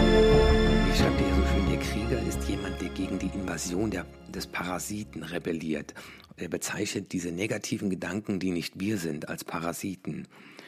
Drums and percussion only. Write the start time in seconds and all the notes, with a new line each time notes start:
0.32 taiko
0.83 taiko mid
0.99 taiko
1.67 taiko
2.34 taiko
3.02 taiko
3.52 taiko mid
3.69 taiko
4.36 taiko
5.04 taiko
5.71 taiko low-mid
5.88 taiko low-mid
6.05 taiko low-mid
6.22 taiko low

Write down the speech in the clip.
wie schreibt ihr ja so schön, der Krieger ist jemand, der gegen die Invasion der, des Parasiten rebelliert. Er bezeichnet diese negativen Gedanken, die nicht wir sind, als Parasiten.